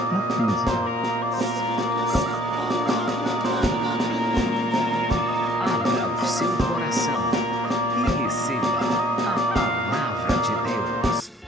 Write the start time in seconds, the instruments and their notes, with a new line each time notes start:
Already playing: bagpipes A#2 A#3 D5
0.11 bagpipes D#5
0.30 snare
0.39 bagpipes F5
0.43 bagpipes D#5
0.48 bagpipes D5, snare
0.67 bagpipes C5, concert bass drum, snare
0.79 bagpipes C5
0.86 bagpipes A#4
1.04 snare
1.22 bagpipes D5
1.33 bagpipes C5
1.41 bagpipes A#4, snare
1.59 snare
1.78 bagpipes D5, snare
1.97 snare
2.10 bagpipes F5
2.14 bagpipes D5, concert bass drum, snare
2.26 bagpipes F5
2.33 bagpipes D#5
2.52 snare
2.70 bagpipes D5, snare
2.86 bagpipes D5 F5, snare
3.00 bagpipes F5
3.08 bagpipes D#5, snare
3.26 snare
3.45 bagpipes C5, snare
3.56 bagpipes C5
3.63 bagpipes A#4, concert bass drum, snare
4.00 snare
4.37 concert bass drum, snare
4.55 snare
4.74 snare
4.93 snare
5.10 bagpipes D5, concert bass drum, snare
5.28 bagpipes D#5
5.48 snare
5.62 bagpipes D5 F5
5.67 snare
5.81 bagpipes D5 F5
5.85 snare
5.97 bagpipes F5
6.03 bagpipes D#5
6.22 snare
6.37 bagpipes D5 F5
6.41 snare
6.60 bagpipes C5, concert bass drum, snare
6.74 bagpipes A#4 D5
6.97 snare
7.15 bagpipes D5
7.33 bagpipes A#4, snare
7.52 snare
7.64 bagpipes D#5
7.70 bagpipes D5, snare
7.89 snare
8.04 bagpipes D5 F5, concert bass drum, snare
8.25 bagpipes D#5
8.44 snare
8.63 bagpipes D5, snare
8.79 bagpipes D5 F5, snare
9.00 bagpipes D#5
9.18 snare
9.36 bagpipes D5, snare
9.51 bagpipes F5 G5
9.56 concert bass drum, snare
9.92 bagpipes D#5, snare
10.29 bagpipes D5, concert bass drum, snare
10.48 snare
10.56 bagpipes D5 F5
10.65 bagpipes C5, snare
10.85 snare
11.02 bagpipes D5, concert bass drum, snare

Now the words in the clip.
14. Sei que essa palavra é verdadeira. Abra o seu coração e receba a palavra de Deus.